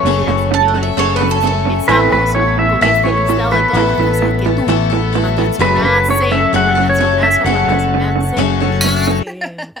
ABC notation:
X:1
M:4/4
L:1/16
Q:1/4=130
K:F#m
V:1 name="Mandolin"
z4 (3a2 f2 e2 (3c2 B2 A2 A3 z | z16 | z16 | z16 |
z16 |]
V:2 name="Pedal steel guitar"
c6 z8 z2 | B2 B2 c2 e2 e2 c4 B2- | B6 z8 z2 | B2 B2 c2 e2 f3 c3 e2 |
f12- f2 z2 |]
V:3 name="Tonewheel organ"
z16 | [A,EB]16- | [A,EB]16 | [F,CA]16- |
[F,CA]16 |]
V:4 name="Twelve-string acoustic guitar"
[F,,C,F,A,CA]2 [F,A,CA]4 [F,A,CA]2 [F,,C,F,A,CA]2 [F,A,CA]2 [F,A,CA]4 | [A,,E,A,B,A]2 [A,B,A]6 [A,,E,A,B,A]2 [A,B,A]2 [E,A,B,A]2 [A,B,A]2 | [A,,E,A,B,A]2 [A,B,A]4 [A,B,A]2 [A,,E,A,B,A]2 [A,B,A]2 [E,A,B,A]2 [A,B,A]2 | [F,,C,F,A,CA]2 [F,A,CA]4 [F,A,CA]2 [F,,C,F,A,CA]2 [F,A,CA]2 [F,A,CA]4 |
[F,,C,F,A,CA]2 [F,A,CA]6 [F,,C,F,A,CA]2 [F,A,CA]2 [F,A,CA]2 [F,A,CA]2 |]
V:5 name="Clean electric guitar" clef=bass
[F,,C,]2 [F,,C,]2 [F,,C,]2 [F,,C,]2 [F,,C,]2 [F,,C,]2 [F,,C,]2 [F,,C,]2 | [A,,E,A,]2 [A,,E,]2 [A,,E,]2 [A,,E,]2 [A,,E,]2 [A,,E,]2 [A,,E,]2 [A,,E,]2 | [A,,E,]2 [A,,E,]2 [A,,E,]2 [A,,E,]2 [A,,E,]2 [A,,E,]2 [A,,E,]2 [A,,E,]2 | [F,,C,F,]2 [F,,C,]2 [F,,C,]2 [F,,C,]2 [F,,C,]2 [F,,C,]2 [F,,C,]2 [F,,C,]2 |
[F,,C,]2 [F,,C,]2 [F,,C,]2 [F,,C,]2 [F,,C,]2 [F,,C,]2 [F,,C,]2 [F,,C,]2 |]
V:6 name="Fingered electric bass" clef=bass
F,,,2 F,,,6 F,,,8 | A,,,2 A,,,6 A,,,8 | A,,,2 A,,,6 A,,,8 | F,,,2 F,,,6 F,,,8 |
F,,,2 F,,,6 F,,,8 |]